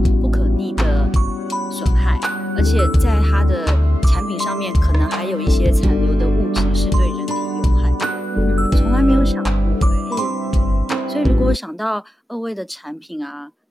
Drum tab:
HH |x---x-x-x-x-x---|x---x-x-x-x-x---|x---x-x-x-x-x---|x---x-x-x-x-x---|
CP |----x-------x---|----x-------x---|----x-------x---|----x-------x---|
SD |----------------|-----------r----|----------------|----------------|
BD |o-----o---o-----|o-----o---o---oo|o-----o---o-----|o-----o---o---o-|